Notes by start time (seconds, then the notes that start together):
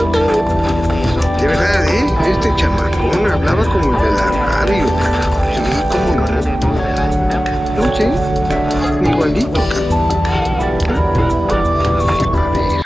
Already playing: E2 D3 E3 G3 B3 E4 G4 D5 B5
0.14 A5, finger snap, cabasa
0.30 E3 E4 G4, closed hi-hat, cabasa
0.36 D5
0.49 E2, cabasa
0.68 closed hi-hat, high bongo, cabasa
0.84 cabasa
1.04 E2, closed hi-hat, low conga, cabasa
1.15 E3 E4 G4 G5, kick, high bongo, cabasa
1.20 D5 G5
1.39 closed hi-hat, cabasa
1.53 E2, cabasa
1.73 closed hi-hat, cabasa
1.88 B5, finger snap, high bongo, cabasa
2.08 B1, closed hi-hat, cabasa
2.20 E3 E4 G4, cabasa
2.26 D5
2.43 kick, closed hi-hat, high bongo, cabasa
2.58 E2, kick, cabasa
2.78 closed hi-hat, cabasa
2.93 finger snap, cabasa
3.13 closed hi-hat, high bongo, cabasa
3.27 E2, cabasa
3.48 closed hi-hat, low conga, cabasa
3.63 B5, high bongo, cabasa
3.82 A1, closed hi-hat, cabasa
3.94 D3 A3 B3 G4 B4, kick
3.98 D5, cabasa
4.18 closed hi-hat, cabasa
4.32 A1, high bongo, cabasa
4.53 closed hi-hat, cabasa
4.67 A5, finger snap, cabasa
4.87 E2, closed hi-hat, high bongo, cabasa
4.99 A3 G4 B4, cabasa
5.05 D5
5.22 kick, closed hi-hat, cabasa
5.37 A1 G5, kick, cabasa
5.57 closed hi-hat, high bongo, cabasa
5.72 finger snap, cabasa
5.90 A3 G4 B4 D5, closed hi-hat, cabasa
6.07 D2, high bongo, cabasa
6.27 closed hi-hat, cabasa
6.42 F#3 A3 G5, cabasa
6.62 D2, closed hi-hat, low conga, cabasa
6.73 D3 D4 F#4, high bongo, cabasa
6.78 C#5 F#5
6.96 closed hi-hat, cabasa
7.12 cabasa
7.31 closed hi-hat, high bongo, cabasa
7.46 finger snap, cabasa
7.66 closed hi-hat, cabasa
7.80 D3 F#3 D4 C#5 G5, cabasa
8.01 closed hi-hat, high bongo, cabasa
8.16 F#5, cabasa
8.36 closed hi-hat, cabasa
8.49 D3 D4 F#4 E5, finger snap, high bongo, cabasa
8.68 D3 D4, closed hi-hat, cabasa
8.72 F#4 D5
8.86 cabasa
9.05 closed hi-hat, low conga, cabasa
9.21 high bongo, cabasa
9.41 closed hi-hat, cabasa
9.52 D3 E3 G3 B3 E4 G4, kick, crash, cabasa
9.57 D5 G5
9.75 closed hi-hat, high bongo, cabasa
9.90 E2 A5, cabasa
10.10 closed hi-hat, high bongo, cabasa
10.25 finger snap, cabasa
10.45 B1, closed hi-hat, cabasa
10.57 E3 E4, cabasa
10.61 G4 D5
10.80 kick, closed hi-hat, cabasa
10.95 E2 B5, kick, cabasa
11.15 closed hi-hat, low conga, cabasa
11.30 cabasa
11.47 E3 E4 G4 D6, closed hi-hat, cabasa
11.53 D5
11.65 E2, cabasa
11.85 finger snap, closed hi-hat, low conga, cabasa
12.00 C#6, cabasa
12.20 E2, closed hi-hat, high bongo, low conga, cabasa
12.32 E3 D4 E4 G4 B5, kick, high bongo, cabasa
12.37 D5
12.55 closed hi-hat, high bongo, cabasa
12.69 E2, cabasa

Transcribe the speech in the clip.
De verdad, ¿eh? Este chamacón hablaba como el de la radio, cabrón. Sí, cómo no. No sé. Igualito, cabrón. A ver,